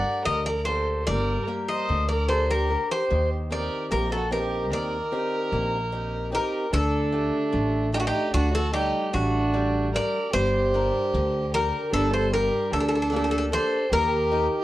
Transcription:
Already playing: G3 D4 G4 A#4 D5 F#5
0.26 D2 D3 A#4 D#5
0.46 A#4 D5
0.65 A#3 D4 G4 A4 C5
1.07 G1 G3 A#4 D5
1.47 A#3 G4 A#4
1.68 C5 D#5
1.89 D2 D3
2.09 A#4 D5
2.28 D4 G4 A4 A#4 C5
2.50 G4 A#4
2.70 D4 G4 A#4
2.91 G4 C5
3.10 D#2 D#3
3.50 C4 D#4 G4 A#4 D5
3.91 A#1 A#3 G4 A#4
4.12 F#4 A4
4.31 C4 D#4 G4 A#4
4.72 D#2 D#3 A#4 D5
5.12 C4 D#4 G4
5.52 A#1 A#3
5.92 C4 D#4 G4
6.32 C4 D#4 G4 A#4
6.73 D2 D3 D4 A4
7.12 A3 D4 G4
7.53 A1 A3
7.93 A3 D4 D#4 G4
8.00 D4 F#4
8.07 D#4 G4
8.34 D2 D4 F#4
8.54 F#4 A4
8.73 G3 A3 D#4 G4 D5
9.13 A1 A3 D4 F#4
9.54 G3 D4
9.94 D4 G4 A#4 D5
10.33 G1 G3 G4 C5
10.74 D4 G4 A#4
11.14 D2 D3
11.54 D4 G4 A#4
11.93 G1 G3 D4 A4
12.13 A4 C5
12.33 D4 G4 A#4
12.72 D2 D3 D4 A4
12.80 A4
12.89 A4
12.95 A4
13.02 A4
13.10 A#3 D4 G4 A4
13.16 A4
13.24 A4
13.31 A4
13.38 A4
13.52 D4 G4 A4 C5 D5
13.91 D#2 D#3 G4 A#4
14.31 D#4 G4 A#4

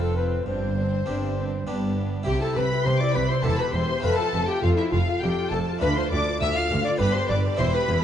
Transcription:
Already playing: F1 F2 C4 F4 A4
0.01 A4
0.15 C4 F4 B4
0.46 G1 G2 C4 D4 C5
0.76 C4 D4
1.06 G1 G2 C4 D4 G4
1.37 C4 D4
1.66 G1 G2 B3 D4 G4
1.95 B3 D4
2.23 C2 C3 E4 G4 G5
2.41 E4 A4 A5
2.55 C2 C3 G4 B4 B5
2.71 E4
2.85 C2 C3 G4 C5 C6
2.99 E4 D5 D6
3.14 C2 C3 G4 B4 B5
3.29 E4 C5 C6
3.42 E1 E2 C4 E4 G4 A4 A5
3.58 G4 B4 B5
3.73 E1 E2 E4 C5 C6
3.90 G4
4.00 F1 A3 C4 F4 B4 B5
4.04 F2 A4 B4
4.17 F4 A4 A5
4.33 F1 F2 A4
4.47 F4 G4 G5
4.62 F1 F2 F4 A4 F5
4.76 E4 F4 E5
4.91 F1 F2 F4 A4 F5
5.09 F4
5.22 F1 F2 G4 A4 G5
5.38 F4
5.51 F1 F2 A4 A5
5.67 F4
5.79 D2 A3 D4 F4 B4 B5
5.83 D2
5.96 F4 C5 C6
6.10 D2 D4 D5 D6
6.27 F4
6.40 D2 D4 E5 E6
6.54 F4 F5 F6
6.71 D2 D4
6.83 F4 D5 D6
6.96 G1 G2 B3 D4 G4 B4 B5
7.01 G2 B4
7.13 G4 C5 C6
7.28 G1 G2 B4 D5 D6
7.45 G4
7.55 E2 C4 E4 G4 C5 C6
7.59 E1 E2 E4
7.73 G4 B4 B5
7.88 E1 E2 E4

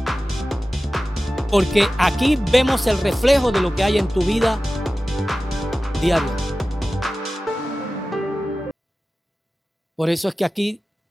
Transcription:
Already playing: C3 C4 E4 G4 G5
0.08 kick, clap, closed hi-hat
0.19 closed hi-hat
0.29 G1, open hi-hat
0.40 C2, closed hi-hat
0.51 D3 D4 F4 A4 A5, kick, closed hi-hat
0.62 closed hi-hat
0.73 D2, open hi-hat
0.84 D2, closed hi-hat
0.95 kick, clap, closed hi-hat
1.06 closed hi-hat
1.16 D2, open hi-hat
1.27 D2, closed hi-hat
1.38 kick, closed hi-hat
1.49 closed hi-hat
1.60 D2, open hi-hat
1.71 D1, closed hi-hat
1.82 kick, clap, closed hi-hat
1.92 closed hi-hat
2.03 C2, open hi-hat
2.14 D2, closed hi-hat
2.25 kick, closed hi-hat
2.36 closed hi-hat
2.47 D2, open hi-hat
2.58 D2, closed hi-hat
2.69 kick, clap, closed hi-hat
2.79 closed hi-hat
2.90 D2, open hi-hat
3.01 D2, closed hi-hat
3.12 kick, closed hi-hat
3.23 closed hi-hat
3.34 D2, open hi-hat
3.45 D1, closed hi-hat
3.56 kick, clap, closed hi-hat
3.66 closed hi-hat
3.77 C2, open hi-hat
3.88 D2, closed hi-hat
3.99 G3 B4 G5, kick, closed hi-hat
4.10 closed hi-hat
4.21 G1, open hi-hat
4.32 G1, closed hi-hat
4.42 kick, clap, closed hi-hat
4.53 closed hi-hat
4.64 G1, open hi-hat
4.75 G1, closed hi-hat
4.86 kick, closed hi-hat
4.97 closed hi-hat
5.08 G1, open hi-hat
5.18 G2, closed hi-hat
5.29 kick, clap, closed hi-hat
5.40 closed hi-hat
5.51 F1, open hi-hat
5.62 G1, closed hi-hat
5.73 kick, closed hi-hat
5.84 clap, closed hi-hat
5.95 G1, kick, open hi-hat
6.05 G1, closed hi-hat
6.16 kick, clap, closed hi-hat
6.27 closed hi-hat
6.38 G1, open hi-hat
6.49 G1, closed hi-hat
6.60 kick, closed hi-hat
6.71 closed hi-hat
6.82 G1, kick, open hi-hat
6.92 G2, closed hi-hat
7.04 clap, closed hi-hat
7.14 closed hi-hat
7.25 open hi-hat
7.36 closed hi-hat
7.47 D2 D3 A3 F4 A4 D5, downlifter
7.58 D4
7.69 D4
7.79 C5
7.90 D4
8.01 D4
8.12 G4 A4
8.23 D4
8.34 A4
8.45 D4
8.55 D4
8.66 C5

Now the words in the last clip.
Porque aquí vemos el reflejo de lo que hay en tu vida diaria. Por eso es que aquí